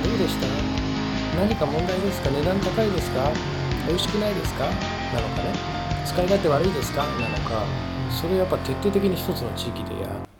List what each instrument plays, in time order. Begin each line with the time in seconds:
Already playing: lead electric guitar C4
0.03 picked electric bass G#1, distorted electric guitar G#2 D#3 G#3, kick, crash
0.22 picked electric bass G#1, crash
0.41 picked electric bass G#1, snare, crash
0.58 picked electric bass F1, distorted electric guitar D#3 G#3, kick, crash
0.63 distorted electric guitar G#2
0.77 picked electric bass G#1, kick, crash
0.95 picked electric bass G#1, distorted electric guitar G#2 D#3 G#3, crash
1.13 picked electric bass G#1, distorted electric guitar G#2 D#3 G#3, snare
1.32 picked electric bass G1, floor tom
1.50 picked electric bass F1, distorted electric guitar F2 C3 F3, lead electric guitar G5, kick, open hi-hat
1.69 picked electric bass F1, distorted electric guitar F2 C3 F3, lead electric guitar F5, open hi-hat
1.79 kick
1.86 picked electric bass F1, distorted electric guitar F2 C3 F3, lead electric guitar D5, snare, open hi-hat
2.04 picked electric bass F1, distorted electric guitar F2 C3 F3, lead electric guitar C5, open hi-hat
2.23 picked electric bass F1, distorted electric guitar F2 C3 F3, lead electric guitar A4, kick, open hi-hat
2.42 picked electric bass F1, distorted electric guitar F2 C3 F3, lead electric guitar G4, kick, open hi-hat
2.59 picked electric bass F1, distorted electric guitar F2 C3 F3, lead electric guitar F4, snare, open hi-hat
2.77 picked electric bass F1, distorted electric guitar F2 C3 F3, lead electric guitar F4, open hi-hat
2.97 picked electric bass F1, distorted electric guitar F2 C3 F3, kick, open hi-hat
3.15 picked electric bass F1, distorted electric guitar F2 C3 F3, open hi-hat
3.26 kick
3.32 picked electric bass F1, distorted electric guitar F2 C3 F3, snare, open hi-hat
3.51 picked electric bass F1, distorted electric guitar F2 C3 F3, open hi-hat
3.70 picked electric bass G1, distorted electric guitar G2 D3 G3, kick, open hi-hat
3.87 picked electric bass G1, distorted electric guitar G2 D3 G3, kick, open hi-hat
4.05 picked electric bass A1, distorted electric guitar A2 E3 A3, snare, open hi-hat
4.24 picked electric bass A1, distorted electric guitar A2 E3 A3, open hi-hat
4.43 picked electric bass F1, distorted electric guitar F2 C3 F3, kick, open hi-hat
4.61 picked electric bass F1, distorted electric guitar F2 C3 F3, lead electric guitar D#5 G5, open hi-hat
4.72 kick
4.81 picked electric bass F1, distorted electric guitar F2 C3 F3, lead electric guitar D#5 G5, snare, open hi-hat
4.98 picked electric bass F1, distorted electric guitar F2 C3 F3, lead electric guitar D#5 G5, open hi-hat
5.17 picked electric bass F1, distorted electric guitar F2 C3 F3, lead electric guitar A4 F5, kick, open hi-hat
5.36 picked electric bass F1, distorted electric guitar F2 C3 F3, lead electric guitar A4 F5, kick, open hi-hat
5.53 picked electric bass F1, distorted electric guitar F2 C3 F3, lead electric guitar A4 F5, snare, open hi-hat
5.71 picked electric bass F1, distorted electric guitar F2 C3 F3, lead electric guitar F5, open hi-hat
5.90 picked electric bass F1, distorted electric guitar F2 C3 F3, kick, open hi-hat
6.09 picked electric bass F1, distorted electric guitar F2 C3 F3, open hi-hat
6.19 kick
6.27 picked electric bass F1, distorted electric guitar F2 C3 F3, snare, open hi-hat
6.46 picked electric bass F1, distorted electric guitar F2 C3 F3, open hi-hat
6.64 picked electric bass D#2, distorted electric guitar D#3 A#3 D#4, kick, open hi-hat
6.82 picked electric bass A#1, distorted electric guitar D#3 A#3 D#4, kick, open hi-hat
7.00 picked electric bass C2, distorted electric guitar C3 G3 C4, lead electric guitar D6, snare
7.17 picked electric bass D#2, distorted electric guitar C3 G3 C4, lead electric guitar A5, floor tom
7.36 picked electric bass F1, distorted electric guitar F2 C3 F3, kick, crash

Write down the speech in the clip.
どうでした？何か問題ですか？値段高いですか、うん、美味しくないですか？なのかね、うん、使い勝手悪いですか？なのか、うん、それをやっぱ徹底的に一つの地域でやっ